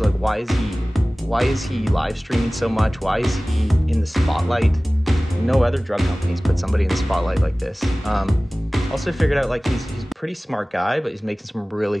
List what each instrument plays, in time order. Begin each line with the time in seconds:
Already playing: analog synth bass A#1
0.04 kick, closed hi-hat
0.27 closed hi-hat
0.50 analog synth bass A#1, kick, snare, clap, closed hi-hat
0.73 analog synth bass A#1, closed hi-hat
0.96 analog synth bass A#1, kick, closed hi-hat
1.18 analog synth bass A1, closed hi-hat
1.41 analog synth bass G1, kick, snare, clap, closed hi-hat
1.64 analog synth bass G1, closed hi-hat
1.87 analog synth bass F1, kick, closed hi-hat
2.10 closed hi-hat
2.33 analog synth bass F1, kick, snare, clap, closed hi-hat
2.56 analog synth bass G1, closed hi-hat
2.79 analog synth bass F1, kick, closed hi-hat
3.02 analog synth bass F1, closed hi-hat
3.24 analog synth bass G1, kick, snare, clap, closed hi-hat
3.47 analog synth bass D2, open hi-hat
3.70 analog synth bass D#2, kick, closed hi-hat
3.93 closed hi-hat
4.16 analog synth bass D#2, kick, snare, clap, closed hi-hat
4.39 analog synth bass F2, closed hi-hat
4.62 analog synth bass D#2, kick, closed hi-hat
4.85 analog synth bass D2, closed hi-hat
5.07 analog synth bass D#2, kick, snare, clap, closed hi-hat
5.30 analog synth bass F2, closed hi-hat
5.53 kick, closed hi-hat
5.77 closed hi-hat
5.99 analog synth bass F2, kick, snare, clap, closed hi-hat
6.22 analog synth bass F2, closed hi-hat
6.45 analog synth bass F2, kick, closed hi-hat
6.68 analog synth bass D2, closed hi-hat
6.91 analog synth bass C2, kick, snare, clap, closed hi-hat
7.14 analog synth bass A#1, closed hi-hat
7.37 kick, closed hi-hat
7.60 closed hi-hat
7.83 analog synth bass A#1, kick, snare, clap, closed hi-hat
8.05 analog synth bass A#1, closed hi-hat
8.29 analog synth bass A#1, kick, closed hi-hat
8.51 analog synth bass A1, closed hi-hat
8.74 analog synth bass G1, kick, snare, clap, closed hi-hat
8.97 analog synth bass G1, closed hi-hat
9.20 analog synth bass F1, kick, closed hi-hat
9.43 closed hi-hat
9.66 analog synth bass F1, kick, snare, clap, closed hi-hat
9.89 analog synth bass G1, closed hi-hat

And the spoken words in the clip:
Like, why is he why is he live streaming so much? Why is he in the spotlight? Like, no other drug companies put somebody in the spotlight like this. Um, also figured out like he's he's a pretty smart guy, but he's making some really